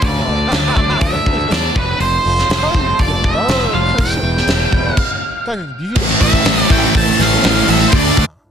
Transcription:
0.00 0.19 D2 medium
0.00 0.27 D3 medium
0.00 0.52 A3 soft
0.00 kick loud
0.00 open hi-hat soft
0.04 0.98 D5 medium
0.28 0.45 D2 medium
0.28 1.01 D3 medium
0.52 0.69 D2 medium
0.52 1.27 A3 medium
0.52 snare medium
0.52 open hi-hat soft
0.76 0.93 D2 medium
0.76 1.51 D4 medium
0.76 kick medium
1.01 1.18 D2 medium
1.01 1.76 D3 medium
1.01 1.52 E5 medium
1.01 kick medium
1.01 open hi-hat soft
1.26 1.43 D2 medium
1.26 1.77 A3 medium
1.26 kick medium
1.51 1.68 E2 medium
1.51 1.76 D4 medium
1.51 1.77 D5 medium
1.51 snare medium
1.51 open hi-hat soft
1.76 1.93 F1 medium
1.76 2.00 F2 medium
1.76 2.00 B4 medium
1.76 kick medium
2.00 2.17 F1 medium
2.00 3.25 F2 medium
2.00 3.00 C5 medium
2.00 open hi-hat soft
2.26 2.42 F1 medium
2.26 3.00 F3 medium
2.38 snare soft
2.49 2.67 F1 medium
2.49 3.24 A3 medium
2.49 snare loud
2.49 open hi-hat soft
2.74 2.92 F1 medium
2.74 3.48 C4 medium
2.74 kick medium
2.99 3.33 F1 medium
2.99 4.00 F3 medium
2.99 3.26 D5 medium
2.99 kick medium
2.99 open hi-hat soft
3.24 3.99 A3 medium
3.24 3.74 E5 medium
3.24 kick medium
3.48 3.66 F1 medium
3.48 3.99 C4 medium
3.48 snare loud
3.48 open hi-hat soft
3.73 3.91 F1 medium
3.73 3.99 F4 medium
3.73 4.00 F5 medium
3.98 4.16 E1 medium
3.98 4.98 E2 medium
3.98 4.96 G5 medium
3.98 kick medium
3.98 open hi-hat soft
4.23 4.40 E1 medium
4.23 4.98 E3 medium
4.37 snare soft
4.47 4.64 E1 medium
4.47 4.98 G3 medium
4.47 snare loud
4.47 open hi-hat soft
4.72 4.90 E1 medium
4.72 4.98 B3 medium
4.72 kick medium
4.96 5.44 F5 medium
4.96 kick medium
4.96 crash medium
5.95 6.12 A1 medium
5.95 6.19 A2 loud
5.95 7.91 E3 medium
5.95 6.20 E3 loud
5.95 6.22 A3 loud
5.95 7.91 C4 medium
5.95 8.27 A4 medium
5.95 kick loud
5.95 crash loud
6.10 snare soft
6.21 6.37 A1 loud
6.21 6.44 A2 medium
6.21 6.45 E3 loud
6.21 6.46 A3 loud
6.21 6.71 E5 medium
6.21 kick medium
6.21 open hi-hat medium
6.33 kick medium
6.45 6.61 A1 loud
6.45 6.69 A2 loud
6.45 6.70 E3 medium
6.45 6.71 A3 loud
6.45 snare loud
6.45 open hi-hat medium
6.70 6.86 A1 medium
6.70 6.94 A2 medium
6.70 6.95 E3 loud
6.70 6.96 A3 loud
6.70 6.96 G5 loud
6.70 kick medium
6.70 open hi-hat medium
6.95 7.11 A1 loud
6.95 7.19 A2 medium
6.95 7.19 E3 medium
6.95 7.20 A3 medium
6.95 7.21 A5 loud
6.95 kick loud
6.95 open hi-hat medium
7.19 7.35 A1 medium
7.19 7.43 A2 medium
7.19 7.43 E3 loud
7.19 7.45 A3 loud
7.19 7.69 F5 medium
7.19 snare soft
7.19 open hi-hat medium
7.44 7.61 A1 medium
7.44 7.68 A2 loud
7.44 7.68 E3 medium
7.44 7.69 A3 loud
7.44 snare loud
7.44 open hi-hat medium
7.68 7.84 A1 loud
7.68 7.92 A2 medium
7.68 7.92 E3 medium
7.68 7.93 A3 medium
7.68 7.86 E5 loud
7.68 open hi-hat medium
7.88 7.94 C5 medium
7.92 8.09 D2 loud
7.92 8.17 D3 loud
7.92 8.18 A3 medium
7.92 8.17 D4 loud
7.92 8.27 D4 medium
7.92 8.27 F#4 medium
7.92 8.27 D5 medium
7.92 kick loud
7.92 open hi-hat medium
8.17 8.27 D2 loud
8.17 8.27 D3 medium
8.17 8.27 A3 loud
8.17 8.27 D4 loud
8.17 kick loud
8.17 open hi-hat medium

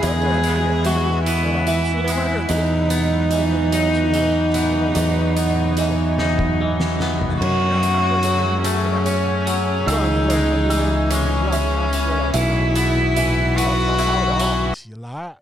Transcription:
0.00 2.08 E2 soft
0.00 2.45 E2 medium
0.00 0.85 E3 soft
0.00 0.43 G#3 soft
0.00 2.45 G#3 medium
0.00 1.27 B3 soft
0.00 2.45 B3 medium
0.00 2.45 E4 medium
0.00 4.91 B4 medium
0.00 0.84 E5 medium
0.00 closed hi-hat soft
0.05 0.87 G#4 medium
0.44 2.08 G#3 soft
0.44 closed hi-hat soft
0.85 1.67 E3 soft
0.85 1.24 F#4 medium
0.85 1.66 E5 soft
0.85 closed hi-hat soft
1.25 2.90 B3 soft
1.25 2.50 E4 medium
1.25 closed hi-hat medium
1.67 2.50 E3 soft
1.67 2.49 E5 medium
1.67 closed hi-hat soft
2.08 2.50 G#3 soft
2.08 closed hi-hat soft
2.48 4.92 E2 medium
2.48 4.55 E2 soft
2.48 7.38 F#3 medium
2.48 7.37 B3 medium
2.48 7.37 D#4 medium
2.48 6.59 D#4 medium
2.48 3.29 D#5 medium
2.48 closed hi-hat soft
2.90 4.53 B3 soft
2.90 closed hi-hat soft
3.31 4.13 E3 soft
3.31 4.11 D#5 medium
3.31 closed hi-hat soft
3.72 5.78 D#4 soft
3.72 closed hi-hat medium
4.13 5.78 E3 soft
4.13 4.93 D#5 medium
4.13 closed hi-hat soft
4.54 5.35 B3 medium
4.54 closed hi-hat soft
4.94 7.38 E2 medium
4.94 7.01 E2 medium
4.94 7.39 C#5 medium
4.94 5.76 D#5 medium
4.94 closed hi-hat medium
5.37 7.01 B3 soft
5.37 closed hi-hat soft
5.77 6.60 E3 medium
5.77 6.59 D#5 medium
5.77 closed hi-hat soft
6.18 7.42 D#4 medium
6.18 snare soft
6.39 kick soft
6.60 7.43 E3 soft
6.60 7.42 D#5 medium
6.80 snare soft
7.00 7.42 B3 soft
7.00 snare medium
7.21 floor tom medium
7.39 9.84 F#2 medium
7.39 9.85 F#3 medium
7.39 9.84 A3 medium
7.39 12.30 C#4 medium
7.39 8.60 F#4 medium
7.39 12.29 G#4 medium
7.39 8.22 C#5 medium
7.39 crash medium
7.43 9.48 F#2 soft
7.83 8.64 A3 soft
7.83 closed hi-hat soft
8.23 9.45 F#3 soft
8.23 9.04 C#5 medium
8.23 closed hi-hat soft
8.63 9.88 A3 medium
8.63 9.88 C#4 medium
8.63 closed hi-hat medium
9.05 9.88 C#4 soft
9.05 9.88 C#5 medium
9.05 closed hi-hat soft
9.47 9.88 F#3 soft
9.47 closed hi-hat soft
9.86 12.30 C#2 medium
9.86 11.93 C#3 medium
9.86 12.31 E3 medium
9.86 11.12 D#4 medium
9.86 10.68 E6 medium
9.86 closed hi-hat medium
10.30 11.12 G#3 soft
10.30 closed hi-hat medium
10.70 11.93 E3 medium
10.70 11.52 E6 medium
10.70 closed hi-hat soft
11.10 12.35 G#3 medium
11.10 12.35 C#4 medium
11.10 closed hi-hat medium
11.53 12.32 E5 medium
11.53 closed hi-hat soft
11.93 13.17 E3 soft
11.93 closed hi-hat soft
12.34 14.74 B1 medium
12.34 14.40 B2 soft
12.34 14.74 F#3 medium
12.34 14.74 B3 medium
12.34 13.59 E4 medium
12.34 14.74 E4 medium
12.34 14.74 B4 medium
12.34 13.15 E5 medium
12.34 closed hi-hat medium
12.75 13.56 B3 soft
12.75 closed hi-hat medium
13.16 14.39 E3 soft
13.16 13.97 E5 medium
13.16 closed hi-hat soft
13.57 14.74 B3 medium
13.57 14.74 F#4 medium
13.57 closed hi-hat medium
13.99 14.74 E4 medium
13.99 14.74 E5 medium
13.99 closed hi-hat soft
14.40 14.74 E3 medium
14.40 closed hi-hat soft

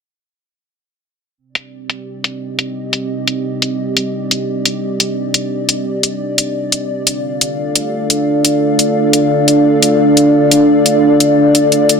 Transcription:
1.38 7.40 C4 medium
1.49 7.91 G4 medium
1.49 12.00 D5 medium
1.55 closed hi-hat medium
1.90 closed hi-hat medium
2.14 6.90 D#5 medium
2.24 closed hi-hat medium
2.59 closed hi-hat medium
2.93 closed hi-hat medium
3.28 closed hi-hat medium
3.62 closed hi-hat medium
3.97 closed hi-hat medium
4.31 closed hi-hat medium
4.65 closed hi-hat medium
5.00 closed hi-hat medium
5.34 closed hi-hat medium
5.69 closed hi-hat medium
6.03 closed hi-hat medium
6.38 closed hi-hat medium
6.72 closed hi-hat medium
6.89 12.00 D4 medium
7.05 12.00 F5 medium
7.05 closed hi-hat medium
7.32 12.00 A4 medium
7.41 closed hi-hat medium
7.75 closed hi-hat medium
8.10 closed hi-hat medium
8.45 closed hi-hat medium
8.79 closed hi-hat medium
9.13 closed hi-hat medium
9.48 closed hi-hat medium
9.82 closed hi-hat medium
10.17 closed hi-hat medium
10.51 closed hi-hat medium
10.86 closed hi-hat medium
11.20 closed hi-hat medium
11.55 closed hi-hat medium
11.72 closed hi-hat soft
11.89 closed hi-hat medium

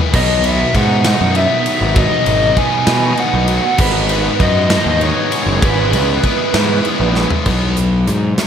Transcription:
0.00 0.12 E3 medium
0.00 0.12 G#3 medium
0.00 0.16 B3 medium
0.00 0.13 E4 medium
0.14 0.63 B1 medium
0.14 1.07 B2 medium
0.14 0.73 D#3 medium
0.14 0.47 F#3 loud
0.14 0.46 B3 loud
0.14 0.44 D#4 loud
0.14 0.46 D#5 loud
0.14 kick loud
0.14 crash loud
0.44 0.75 F#3 medium
0.44 0.75 B3 medium
0.44 0.76 D#4 medium
0.44 0.74 E5 loud
0.44 ride medium
0.74 1.12 G#2 loud
0.74 1.05 D#3 medium
0.74 1.05 F#3 medium
0.74 1.05 B3 medium
0.74 1.04 D#4 medium
0.74 1.36 F#5 loud
0.74 kick medium
0.74 ride medium
1.04 1.67 B2 medium
1.04 1.33 D#3 medium
1.04 1.34 F#3 medium
1.04 1.36 B3 medium
1.04 1.37 D#4 loud
1.04 snare loud
1.04 ride loud
1.21 1.45 F#2 medium
1.35 1.95 D#3 medium
1.35 1.95 F#3 medium
1.35 1.97 B3 medium
1.35 1.98 D#4 medium
1.35 1.93 E5 loud
1.35 ride medium
1.66 3.18 F#3 medium
1.66 ride medium
1.81 2.06 G#1 loud
1.95 2.57 B2 medium
1.95 2.55 D#3 loud
1.95 2.27 F#3 medium
1.95 2.27 B3 loud
1.95 2.25 D#4 loud
1.95 2.58 D#5 loud
1.95 kick loud
1.95 ride loud
2.26 2.52 G#1 loud
2.26 2.56 F#3 medium
2.26 2.58 B3 medium
2.26 2.59 D#4 medium
2.26 ride medium
2.56 2.89 D#3 medium
2.56 2.88 F#3 medium
2.56 2.88 B3 medium
2.56 2.86 D#4 medium
2.56 3.15 G#5 loud
2.56 kick medium
2.56 ride medium
2.87 3.12 B2 medium
2.87 3.50 B2 medium
2.87 3.17 D#3 medium
2.87 3.18 F#3 medium
2.87 3.19 B3 medium
2.87 3.19 D#4 loud
2.87 snare loud
2.87 ride loud
3.17 3.77 D#3 medium
3.17 3.78 F#3 medium
3.17 3.80 B3 medium
3.17 3.78 D#4 medium
3.17 3.76 F#5 loud
3.17 ride medium
3.34 3.58 B1 medium
3.48 3.79 F#3 medium
3.48 ride medium
3.78 4.29 G#1 loud
3.78 4.73 G#2 medium
3.78 4.38 D#3 loud
3.78 4.12 G#3 loud
3.78 4.11 B3 loud
3.78 4.08 D#4 loud
3.78 4.42 B4 loud
3.78 kick loud
3.78 crash loud
4.09 4.40 G#3 medium
4.09 4.42 B3 medium
4.09 4.41 D#4 medium
4.09 ride medium
4.39 4.77 F#2 loud
4.39 4.71 D#3 medium
4.39 4.71 G#3 medium
4.39 4.71 B3 medium
4.39 4.70 D#4 medium
4.39 5.03 D#5 loud
4.39 kick medium
4.39 ride medium
4.70 5.33 G#2 medium
4.70 5.00 D#3 medium
4.70 5.01 G#3 medium
4.70 5.03 B3 loud
4.70 5.03 D#4 medium
4.70 snare loud
4.70 ride loud
4.86 5.11 D#2 loud
5.01 5.61 D#3 medium
5.01 5.61 G#3 medium
5.01 5.64 B3 medium
5.01 5.62 D#4 medium
5.01 5.64 C#5 loud
5.01 ride medium
5.32 5.62 G#3 medium
5.32 ride medium
5.46 5.59 F#1 loud
5.62 5.94 G#1 loud
5.62 6.23 G#2 loud
5.62 6.22 E3 loud
5.62 5.94 G#3 loud
5.62 5.93 B3 loud
5.62 5.91 E4 loud
5.62 6.82 B4 loud
5.62 kick loud
5.62 ride loud
5.92 6.18 C#2 medium
5.92 6.23 G#3 medium
5.92 6.24 B3 medium
5.92 6.24 E4 medium
5.92 ride medium
6.23 6.55 E3 medium
6.23 6.54 G#3 medium
6.23 6.53 B3 medium
6.23 6.53 E4 medium
6.23 kick medium
6.23 ride medium
6.54 6.79 G#2 medium
6.54 7.17 G#2 medium
6.54 6.83 E3 medium
6.54 6.84 G#3 medium
6.54 6.84 B3 medium
6.54 6.86 E4 loud
6.54 snare loud
6.54 ride medium
6.84 7.44 E3 medium
6.84 7.44 G#3 medium
6.84 7.45 B3 medium
6.84 7.45 E4 medium
6.84 ride medium
7.00 7.25 A#1 medium
7.15 7.46 G#3 medium
7.15 snare medium
7.30 floor tom medium
7.46 8.09 B1 medium
7.46 7.75 B2 medium
7.46 7.75 F#3 medium
7.46 7.76 B3 medium
7.46 kick medium
7.46 crash medium
7.77 8.04 B2 medium
7.77 8.04 F#3 medium
7.77 closed hi-hat medium
8.07 8.33 G#2 medium
8.07 8.35 B2 medium
8.07 8.35 F#3 medium
8.07 closed hi-hat soft
8.38 8.46 B2 medium
8.38 8.46 F#3 medium
8.38 snare medium
8.38 closed hi-hat medium

